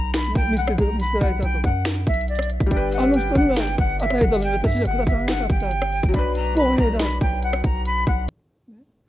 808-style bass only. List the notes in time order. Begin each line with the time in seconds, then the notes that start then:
Already playing: B1
0.35 B1
0.78 B1
1.21 B1
1.43 B1
1.64 F#2
2.07 B1
2.60 B1
2.71 G1
3.35 G1
3.78 G1
4.21 G1
4.64 G2
4.86 G1
5.07 G1
5.50 G1
6.03 G1
6.14 B1
6.78 B1
7.21 B1
7.64 B1
8.07 B1